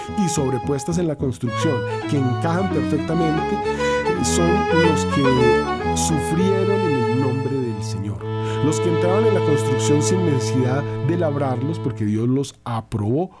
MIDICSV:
0, 0, Header, 1, 5, 480
1, 0, Start_track
1, 0, Tempo, 555042
1, 1277, Time_signature, 3, 2, 24, 8
1, 1754, Tempo, 539568
1, 5114, Tempo, 598205
1, 11016, End_track
2, 0, Start_track
2, 0, Title_t, "Violin"
2, 0, Program_c, 0, 40
2, 0, Note_on_c, 0, 80, 66
2, 798, Note_off_c, 0, 80, 0
2, 1283, Note_on_c, 0, 85, 75
2, 1392, Note_off_c, 0, 85, 0
2, 1409, Note_on_c, 0, 83, 61
2, 1478, Note_off_c, 0, 83, 0
2, 1642, Note_on_c, 0, 81, 66
2, 1755, Note_on_c, 0, 76, 60
2, 1769, Note_off_c, 0, 81, 0
2, 1878, Note_on_c, 0, 78, 68
2, 1892, Note_off_c, 0, 76, 0
2, 2125, Note_on_c, 0, 80, 58
2, 2138, Note_off_c, 0, 78, 0
2, 2241, Note_off_c, 0, 80, 0
2, 2245, Note_on_c, 0, 78, 69
2, 2354, Note_off_c, 0, 78, 0
2, 2359, Note_on_c, 0, 75, 68
2, 2593, Note_off_c, 0, 75, 0
2, 2598, Note_on_c, 0, 76, 63
2, 2646, Note_off_c, 0, 76, 0
2, 2709, Note_on_c, 0, 78, 90
2, 2946, Note_on_c, 0, 80, 76
2, 2960, Note_off_c, 0, 78, 0
2, 3187, Note_off_c, 0, 80, 0
2, 3193, Note_on_c, 0, 81, 81
2, 3303, Note_off_c, 0, 81, 0
2, 3308, Note_on_c, 0, 83, 103
2, 3542, Note_off_c, 0, 83, 0
2, 3550, Note_on_c, 0, 81, 77
2, 3597, Note_off_c, 0, 81, 0
2, 3672, Note_on_c, 0, 80, 96
2, 4130, Note_off_c, 0, 80, 0
2, 4143, Note_on_c, 0, 83, 123
2, 4261, Note_on_c, 0, 81, 100
2, 4274, Note_off_c, 0, 83, 0
2, 4494, Note_off_c, 0, 81, 0
2, 4500, Note_on_c, 0, 85, 97
2, 4625, Note_on_c, 0, 83, 94
2, 4639, Note_off_c, 0, 85, 0
2, 4744, Note_off_c, 0, 83, 0
2, 4755, Note_on_c, 0, 81, 86
2, 4826, Note_off_c, 0, 81, 0
2, 5005, Note_on_c, 0, 78, 69
2, 5124, Note_on_c, 0, 80, 78
2, 5136, Note_off_c, 0, 78, 0
2, 5348, Note_off_c, 0, 80, 0
2, 5353, Note_on_c, 0, 80, 82
2, 5582, Note_on_c, 0, 81, 87
2, 5594, Note_off_c, 0, 80, 0
2, 6794, Note_off_c, 0, 81, 0
2, 7048, Note_on_c, 0, 69, 94
2, 9931, Note_off_c, 0, 69, 0
2, 11016, End_track
3, 0, Start_track
3, 0, Title_t, "Violin"
3, 0, Program_c, 1, 40
3, 0, Note_on_c, 1, 80, 63
3, 781, Note_off_c, 1, 80, 0
3, 1283, Note_on_c, 1, 85, 73
3, 1392, Note_off_c, 1, 85, 0
3, 1402, Note_on_c, 1, 83, 58
3, 1634, Note_off_c, 1, 83, 0
3, 1638, Note_on_c, 1, 81, 57
3, 1748, Note_on_c, 1, 76, 65
3, 1761, Note_off_c, 1, 81, 0
3, 1875, Note_on_c, 1, 78, 63
3, 1889, Note_off_c, 1, 76, 0
3, 2117, Note_off_c, 1, 78, 0
3, 2123, Note_on_c, 1, 80, 66
3, 2170, Note_off_c, 1, 80, 0
3, 2242, Note_on_c, 1, 78, 69
3, 2357, Note_off_c, 1, 78, 0
3, 2370, Note_on_c, 1, 75, 69
3, 2599, Note_off_c, 1, 75, 0
3, 2605, Note_on_c, 1, 76, 68
3, 2718, Note_off_c, 1, 76, 0
3, 2723, Note_on_c, 1, 78, 80
3, 2960, Note_on_c, 1, 80, 79
3, 2974, Note_off_c, 1, 78, 0
3, 3185, Note_off_c, 1, 80, 0
3, 3190, Note_on_c, 1, 81, 92
3, 3238, Note_off_c, 1, 81, 0
3, 3322, Note_on_c, 1, 83, 88
3, 3393, Note_off_c, 1, 83, 0
3, 3558, Note_on_c, 1, 81, 92
3, 3603, Note_off_c, 1, 81, 0
3, 3663, Note_on_c, 1, 80, 99
3, 4144, Note_on_c, 1, 83, 117
3, 4158, Note_off_c, 1, 80, 0
3, 4263, Note_on_c, 1, 81, 87
3, 4277, Note_off_c, 1, 83, 0
3, 4516, Note_on_c, 1, 85, 99
3, 4530, Note_off_c, 1, 81, 0
3, 4637, Note_on_c, 1, 83, 109
3, 4650, Note_off_c, 1, 85, 0
3, 4759, Note_on_c, 1, 81, 93
3, 4772, Note_off_c, 1, 83, 0
3, 5004, Note_on_c, 1, 78, 79
3, 5017, Note_off_c, 1, 81, 0
3, 5121, Note_off_c, 1, 78, 0
3, 5128, Note_on_c, 1, 80, 89
3, 5344, Note_off_c, 1, 80, 0
3, 5349, Note_on_c, 1, 80, 70
3, 5413, Note_off_c, 1, 80, 0
3, 5593, Note_on_c, 1, 81, 76
3, 6775, Note_off_c, 1, 81, 0
3, 7050, Note_on_c, 1, 64, 76
3, 9933, Note_off_c, 1, 64, 0
3, 11016, End_track
4, 0, Start_track
4, 0, Title_t, "Viola"
4, 0, Program_c, 2, 41
4, 0, Note_on_c, 2, 68, 71
4, 790, Note_off_c, 2, 68, 0
4, 1270, Note_on_c, 2, 73, 85
4, 1392, Note_on_c, 2, 71, 72
4, 1405, Note_off_c, 2, 73, 0
4, 1640, Note_on_c, 2, 69, 73
4, 1653, Note_off_c, 2, 71, 0
4, 1746, Note_off_c, 2, 69, 0
4, 1752, Note_on_c, 2, 64, 72
4, 1801, Note_off_c, 2, 64, 0
4, 1871, Note_on_c, 2, 66, 67
4, 2115, Note_on_c, 2, 68, 64
4, 2129, Note_off_c, 2, 66, 0
4, 2227, Note_off_c, 2, 68, 0
4, 2233, Note_on_c, 2, 66, 86
4, 2353, Note_on_c, 2, 63, 76
4, 2367, Note_off_c, 2, 66, 0
4, 2603, Note_on_c, 2, 64, 77
4, 2617, Note_off_c, 2, 63, 0
4, 2705, Note_off_c, 2, 64, 0
4, 2710, Note_on_c, 2, 66, 97
4, 2950, Note_on_c, 2, 68, 92
4, 2963, Note_off_c, 2, 66, 0
4, 3186, Note_off_c, 2, 68, 0
4, 3191, Note_on_c, 2, 69, 106
4, 3239, Note_off_c, 2, 69, 0
4, 3312, Note_on_c, 2, 71, 107
4, 3544, Note_off_c, 2, 71, 0
4, 3556, Note_on_c, 2, 69, 94
4, 3658, Note_off_c, 2, 69, 0
4, 3663, Note_on_c, 2, 68, 116
4, 4133, Note_on_c, 2, 71, 127
4, 4147, Note_off_c, 2, 68, 0
4, 4250, Note_on_c, 2, 69, 92
4, 4264, Note_off_c, 2, 71, 0
4, 4491, Note_off_c, 2, 69, 0
4, 4496, Note_on_c, 2, 73, 113
4, 4545, Note_off_c, 2, 73, 0
4, 4611, Note_on_c, 2, 71, 114
4, 4661, Note_off_c, 2, 71, 0
4, 4731, Note_on_c, 2, 69, 115
4, 4979, Note_off_c, 2, 69, 0
4, 4989, Note_on_c, 2, 66, 86
4, 5101, Note_off_c, 2, 66, 0
4, 5106, Note_on_c, 2, 68, 103
4, 5171, Note_off_c, 2, 68, 0
4, 5345, Note_on_c, 2, 68, 87
4, 5575, Note_on_c, 2, 69, 100
4, 5587, Note_off_c, 2, 68, 0
4, 6790, Note_off_c, 2, 69, 0
4, 7039, Note_on_c, 2, 69, 97
4, 9923, Note_off_c, 2, 69, 0
4, 11016, End_track
5, 0, Start_track
5, 0, Title_t, "Cello"
5, 0, Program_c, 3, 42
5, 72, Note_on_c, 3, 40, 49
5, 141, Note_off_c, 3, 40, 0
5, 321, Note_on_c, 3, 40, 54
5, 390, Note_off_c, 3, 40, 0
5, 549, Note_on_c, 3, 40, 54
5, 618, Note_off_c, 3, 40, 0
5, 795, Note_on_c, 3, 40, 55
5, 864, Note_off_c, 3, 40, 0
5, 1040, Note_on_c, 3, 40, 55
5, 1109, Note_off_c, 3, 40, 0
5, 1275, Note_on_c, 3, 45, 59
5, 1697, Note_off_c, 3, 45, 0
5, 1754, Note_on_c, 3, 45, 61
5, 2180, Note_off_c, 3, 45, 0
5, 2236, Note_on_c, 3, 42, 73
5, 2659, Note_off_c, 3, 42, 0
5, 2717, Note_on_c, 3, 38, 70
5, 3135, Note_off_c, 3, 38, 0
5, 3191, Note_on_c, 3, 38, 73
5, 3610, Note_off_c, 3, 38, 0
5, 3668, Note_on_c, 3, 40, 85
5, 4082, Note_off_c, 3, 40, 0
5, 4135, Note_on_c, 3, 42, 85
5, 4560, Note_off_c, 3, 42, 0
5, 4623, Note_on_c, 3, 38, 90
5, 5058, Note_off_c, 3, 38, 0
5, 5113, Note_on_c, 3, 40, 82
5, 5523, Note_off_c, 3, 40, 0
5, 5576, Note_on_c, 3, 45, 60
5, 5999, Note_off_c, 3, 45, 0
5, 6056, Note_on_c, 3, 45, 60
5, 6486, Note_off_c, 3, 45, 0
5, 6545, Note_on_c, 3, 45, 60
5, 6982, Note_off_c, 3, 45, 0
5, 7034, Note_on_c, 3, 45, 74
5, 9917, Note_off_c, 3, 45, 0
5, 11016, End_track
0, 0, End_of_file